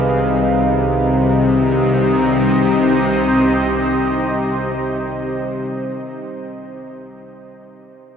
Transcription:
0.00 0.44 C2 medium
0.00 0.44 C3 medium
0.00 0.43 D#4 medium
0.00 0.44 G#4 medium
0.00 0.44 B4 medium
0.00 0.44 D#5 medium
0.00 0.47 F5 medium
0.44 5.17 C2 medium
0.44 5.17 C3 medium
0.44 5.16 D#4 medium
0.62 5.34 G4 medium
0.79 5.51 C5 medium
0.96 5.68 D#5 medium

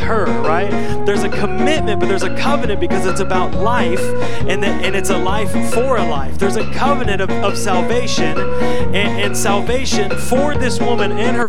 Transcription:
0.02 0.23 F#1 loud
0.02 0.47 A#4 loud
0.02 kick loud
0.26 0.43 G#1 medium
0.26 0.39 A#3 medium
0.26 0.39 C#4 medium
0.26 0.39 F4 medium
0.26 closed hi-hat medium
0.44 0.83 A#1 medium
0.44 1.29 G#4 loud
0.44 cross-stick loud
0.70 0.83 A#3 medium
0.70 0.83 C#4 medium
0.70 0.84 F4 loud
0.70 closed hi-hat medium
0.89 1.11 B1 loud
0.89 kick loud
1.14 1.31 C#2 medium
1.14 1.26 A#3 medium
1.14 1.27 D#4 medium
1.14 1.27 F#4 medium
1.14 closed hi-hat medium
1.32 1.70 C#2 medium
1.32 1.79 F#4 medium
1.32 cross-stick loud
1.58 1.71 A#3 medium
1.58 1.71 D#4 medium
1.58 1.71 F#4 loud
1.58 closed hi-hat medium
1.77 1.99 F#1 loud
1.77 2.18 F4 medium
1.77 kick loud
2.02 2.18 G#1 medium
2.02 2.14 A#3 medium
2.02 2.14 C#4 medium
2.02 2.15 F4 medium
2.02 closed hi-hat medium
2.21 2.59 A#1 medium
2.21 3.31 C#4 medium
2.21 cross-stick loud
2.46 2.58 A#3 medium
2.46 2.59 C#4 medium
2.46 2.59 F4 medium
2.46 closed hi-hat loud
2.64 2.86 D#2 loud
2.64 kick loud
2.90 3.06 C#2 medium
2.90 3.02 A#3 medium
2.90 3.02 C#4 medium
2.90 3.03 F#4 medium
2.90 closed hi-hat medium
3.08 3.46 C#2 medium
3.08 cross-stick loud
3.34 3.46 A#3 medium
3.34 3.46 C#4 medium
3.34 3.46 F#4 medium
3.34 closed hi-hat medium
3.53 3.74 F#1 loud
3.53 3.80 C#5 loud
3.53 kick loud
3.77 3.94 G#1 medium
3.77 3.89 A#3 medium
3.77 3.90 C#4 medium
3.77 3.90 F4 medium
3.77 4.24 B4 medium
3.77 closed hi-hat medium
3.97 4.34 A#1 medium
3.97 cross-stick medium
4.21 4.33 A#3 medium
4.21 4.34 C#4 medium
4.21 4.34 F4 medium
4.21 4.42 A#4 loud
4.21 closed hi-hat medium
4.40 4.62 B1 loud
4.40 4.65 G#4 medium
4.40 kick loud
4.66 4.82 C#2 medium
4.66 4.78 A#3 medium
4.66 4.78 D#4 medium
4.66 4.78 F#4 medium
4.66 5.12 F#4 medium
4.66 closed hi-hat medium
4.84 5.22 C#2 medium
4.84 cross-stick loud
5.09 5.21 A#3 medium
5.09 5.22 D#4 medium
5.09 5.22 F#4 medium
5.09 closed hi-hat medium
5.13 5.30 A#4 medium
5.28 5.50 F#1 loud
5.28 6.14 C#5 medium
5.28 kick loud
5.54 5.70 A#1 loud
5.54 5.66 A#3 medium
5.54 5.66 C#4 medium
5.54 5.66 F4 medium
5.54 closed hi-hat medium
5.72 6.10 C#2 medium
5.72 cross-stick loud
5.97 6.09 A#3 medium
5.97 6.10 C#4 medium
5.97 6.10 F4 loud
5.97 closed hi-hat loud
6.16 6.38 D#2 loud
6.16 kick loud
6.41 6.57 A#1 medium
6.41 6.53 A#3 medium
6.41 6.54 C#4 medium
6.41 6.54 F#4 medium
6.41 closed hi-hat medium
6.59 6.97 C#2 medium
6.59 cross-stick loud
6.85 6.97 A#3 medium
6.85 6.97 C#4 medium
6.85 6.97 F#4 medium
6.85 closed hi-hat medium
7.04 7.26 F#1 loud
7.04 7.16 F#4 medium
7.04 kick loud
7.29 7.45 G#1 medium
7.29 7.41 A#3 medium
7.29 7.41 C#4 medium
7.29 7.41 F4 medium
7.29 7.75 A#4 medium
7.29 closed hi-hat medium
7.47 7.85 A#1 medium
7.47 cross-stick loud
7.73 7.85 A#3 medium
7.73 7.85 C#4 medium
7.73 7.86 F4 medium
7.73 7.91 B4 loud
7.73 closed hi-hat medium
7.92 8.13 B1 loud
7.92 8.37 C#5 medium
7.92 kick loud
8.17 8.33 C#2 medium
8.17 8.29 A#3 medium
8.17 8.29 D#4 medium
8.17 8.30 F#4 medium
8.17 closed hi-hat medium
8.36 8.73 C#2 medium
8.36 8.81 B4 loud
8.36 cross-stick loud
8.60 8.72 A#3 medium
8.60 8.73 D#4 loud
8.60 8.73 F#4 medium
8.60 closed hi-hat medium
8.80 9.01 F#1 loud
8.80 9.22 A#4 medium
8.80 kick loud
9.03 9.20 G#1 medium
9.03 9.16 A#3 medium
9.03 9.16 C#4 medium
9.03 9.16 F4 medium
9.03 closed hi-hat medium
9.23 9.60 A#1 medium
9.23 9.65 F#4 medium
9.23 cross-stick medium
9.48 9.60 A#3 medium
9.48 9.60 C#4 loud
9.48 9.60 F4 loud
9.48 closed hi-hat medium
9.67 9.89 D#2 loud
9.67 kick loud
9.92 10.08 C#2 medium
9.92 10.04 A#3 medium
9.92 10.04 C#4 medium
9.92 10.05 F#4 medium
9.92 closed hi-hat medium
10.10 10.48 C#2 medium
10.10 cross-stick loud
10.35 10.47 A#3 medium
10.35 10.48 C#4 medium
10.35 10.48 F#4 medium
10.35 closed hi-hat medium
10.55 10.76 F#1 loud
10.55 10.81 A#4 loud
10.55 kick loud
10.80 10.95 G#1 medium
10.80 10.92 A#3 medium
10.80 10.92 C#4 medium
10.80 10.92 F4 loud
10.80 11.25 G#4 medium
10.80 closed hi-hat medium
10.98 11.36 A#1 medium
10.98 cross-stick loud
11.24 11.36 A#3 medium
11.24 11.36 C#4 medium
11.24 11.36 F4 medium
11.24 11.42 F#4 loud
11.24 closed hi-hat loud

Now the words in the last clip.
her, right? There's a commitment, but there's a covenant because it's about life and that and it's a life for a life. There's a covenant of, of salvation and, and salvation for this woman and her